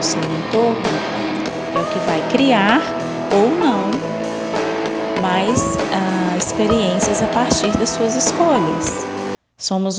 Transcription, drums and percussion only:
0.22 kick, tambourine, crash
0.53 kick, tambourine
0.84 snare, tambourine, crash
1.15 tambourine
1.46 kick, open hi-hat
1.77 open hi-hat
2.07 snare, open hi-hat
2.38 kick, open hi-hat
2.69 kick, open hi-hat
3.00 open hi-hat
3.30 snare, open hi-hat
3.62 open hi-hat
3.93 kick, open hi-hat
4.24 open hi-hat
4.55 snare, open hi-hat
4.86 kick, open hi-hat
5.16 kick, open hi-hat
5.47 open hi-hat
5.78 snare, open hi-hat
6.09 open hi-hat
6.26 snare
6.40 kick, open hi-hat
6.71 open hi-hat
7.01 snare, open hi-hat
7.33 kick, open hi-hat
7.64 kick, open hi-hat
7.95 open hi-hat
8.26 snare, open hi-hat
8.56 open hi-hat
8.87 kick, open hi-hat
9.17 open hi-hat

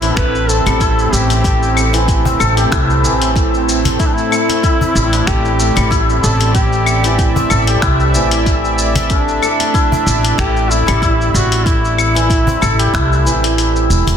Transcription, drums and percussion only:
0.02 closed hi-hat, shaker
0.17 finger snap, kick, closed hi-hat, shaker
0.35 shaker
0.49 shaker
0.66 cajon slap, closed hi-hat, claves, shaker
0.80 kick, closed hi-hat, shaker
0.99 shaker
1.13 shaker
1.30 cajon slap, closed hi-hat, shaker
1.44 kick, cajon slap, closed hi-hat, shaker
1.63 shaker
1.77 claves, shaker
1.93 cajon slap, closed hi-hat, shaker
2.08 kick, closed hi-hat, shaker
2.25 cajon bass, shaker
2.40 claves, shaker
2.57 closed hi-hat, shaker
2.72 finger snap, kick, closed hi-hat, shaker
2.90 shaker
3.05 shaker
3.22 closed hi-hat, shaker
3.36 kick, closed hi-hat, shaker
3.54 shaker
3.69 shaker
3.85 cajon bass, closed hi-hat, shaker
4.00 kick, closed hi-hat, shaker
4.18 shaker
4.32 claves, shaker
4.49 cajon slap, closed hi-hat, shaker
4.63 kick, closed hi-hat, shaker
4.81 cajon bass, shaker
4.96 shaker
5.13 closed hi-hat, shaker
5.27 finger snap, kick, closed hi-hat, shaker
5.45 shaker
5.60 shaker
5.77 cajon slap, closed hi-hat, claves, shaker
5.91 kick, closed hi-hat, shaker
6.10 shaker
6.24 shaker
6.40 cajon slap, closed hi-hat, shaker
6.55 kick, closed hi-hat, shaker
6.73 shaker
6.86 claves, shaker
7.04 cajon slap, closed hi-hat, shaker
7.19 kick, closed hi-hat, shaker
7.36 cajon bass, shaker
7.50 claves, shaker
7.67 closed hi-hat, shaker
7.82 finger snap, kick, closed hi-hat, shaker
8.00 shaker
8.15 shaker
8.31 closed hi-hat, shaker
8.46 kick, closed hi-hat, shaker
8.64 shaker
8.78 shaker
8.95 cajon bass, closed hi-hat, shaker
9.10 kick, closed hi-hat, shaker
9.28 shaker
9.43 claves, shaker
9.60 cajon slap, closed hi-hat, shaker
9.74 kick, closed hi-hat, shaker
9.92 cajon bass, shaker
10.07 shaker
10.25 closed hi-hat, shaker
10.38 finger snap, kick, closed hi-hat, shaker
10.57 shaker
10.71 shaker
10.88 cajon slap, closed hi-hat, claves, shaker
11.02 kick, closed hi-hat, shaker
11.21 shaker
11.35 shaker
11.52 cajon slap, closed hi-hat, shaker
11.66 kick, cajon slap, closed hi-hat, shaker
11.85 shaker
11.98 claves, shaker
12.15 cajon slap, closed hi-hat, shaker
12.30 kick, closed hi-hat, shaker
12.47 cajon bass, shaker
12.62 claves, shaker
12.79 closed hi-hat, shaker
12.94 finger snap, kick, closed hi-hat, shaker
13.12 shaker
13.26 cajon slap, shaker
13.44 closed hi-hat, shaker
13.58 closed hi-hat, shaker
13.76 shaker
13.91 shaker
14.07 cajon bass, closed hi-hat, shaker

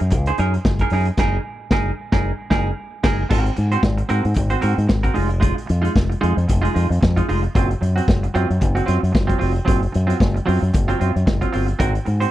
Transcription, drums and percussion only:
0.00 closed hi-hat
0.10 kick, closed hi-hat
0.26 closed hi-hat
0.38 closed hi-hat
0.54 closed hi-hat
0.65 kick, snare
0.79 kick, closed hi-hat
0.90 open hi-hat
1.05 closed hi-hat
1.17 kick, snare, crash
1.71 kick, snare
2.12 kick, snare
2.51 kick, snare
3.03 kick, snare, crash
3.30 kick, crash
3.46 closed hi-hat
3.56 closed hi-hat
3.72 closed hi-hat
3.83 kick, snare
3.98 closed hi-hat
4.09 closed hi-hat
4.25 closed hi-hat
4.34 kick, closed hi-hat
4.50 closed hi-hat
4.62 closed hi-hat
4.78 closed hi-hat
4.89 kick, snare
5.03 kick, closed hi-hat
5.15 open hi-hat
5.30 closed hi-hat
5.42 kick, closed hi-hat
5.58 closed hi-hat
5.69 closed hi-hat
5.85 closed hi-hat
5.96 kick, snare
6.12 closed hi-hat
6.23 closed hi-hat
6.38 closed hi-hat
6.49 kick, closed hi-hat
6.65 closed hi-hat
6.76 closed hi-hat
6.92 closed hi-hat
7.03 kick, snare
7.17 kick, closed hi-hat
7.29 open hi-hat
7.44 closed hi-hat
7.55 kick, closed hi-hat
7.71 closed hi-hat
7.83 closed hi-hat
7.98 closed hi-hat
8.08 kick, snare
8.24 closed hi-hat
8.35 closed hi-hat
8.51 closed hi-hat
8.61 kick, closed hi-hat
8.76 closed hi-hat
8.88 closed hi-hat
9.04 closed hi-hat
9.15 kick, snare
9.29 kick, closed hi-hat
9.41 open hi-hat
9.56 closed hi-hat
9.68 kick, closed hi-hat
9.83 closed hi-hat
9.94 closed hi-hat
10.10 closed hi-hat
10.20 kick, snare
10.37 closed hi-hat
10.48 open hi-hat
10.63 closed hi-hat
10.74 kick, closed hi-hat
10.89 closed hi-hat
11.01 closed hi-hat
11.16 closed hi-hat
11.27 kick, snare
11.42 kick, closed hi-hat
11.53 open hi-hat
11.68 closed hi-hat
11.80 kick, closed hi-hat
11.95 closed hi-hat
12.06 closed hi-hat
12.21 closed hi-hat

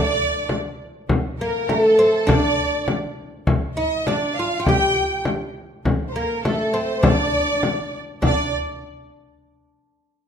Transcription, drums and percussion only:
0.49 frame drum
1.09 frame drum
1.69 frame drum
2.29 frame drum
2.88 frame drum
3.47 frame drum
4.07 frame drum
4.66 frame drum
5.25 frame drum
5.85 frame drum
6.45 frame drum
7.03 frame drum
7.63 frame drum
8.23 frame drum

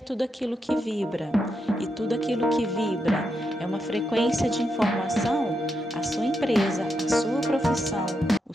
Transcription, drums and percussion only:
0.47 closed hi-hat
0.69 closed hi-hat
0.82 closed hi-hat
0.91 closed hi-hat
1.12 closed hi-hat
1.34 snare, closed hi-hat
1.69 snare, closed hi-hat
1.78 closed hi-hat
2.21 closed hi-hat
2.43 closed hi-hat
2.56 closed hi-hat
2.65 closed hi-hat
2.86 closed hi-hat
3.08 snare, closed hi-hat
3.42 closed hi-hat
3.51 closed hi-hat
3.95 closed hi-hat
4.17 closed hi-hat
4.29 closed hi-hat
4.38 closed hi-hat
4.60 closed hi-hat
4.82 snare, closed hi-hat
5.16 snare, closed hi-hat
5.25 closed hi-hat
5.69 closed hi-hat
5.91 closed hi-hat
6.03 closed hi-hat
6.12 closed hi-hat
6.34 closed hi-hat
6.56 snare, closed hi-hat
6.90 closed hi-hat
6.99 closed hi-hat
7.43 closed hi-hat
7.64 closed hi-hat, high conga
7.77 closed hi-hat
7.86 closed hi-hat
8.08 closed hi-hat
8.22 high conga
8.30 snare, closed hi-hat

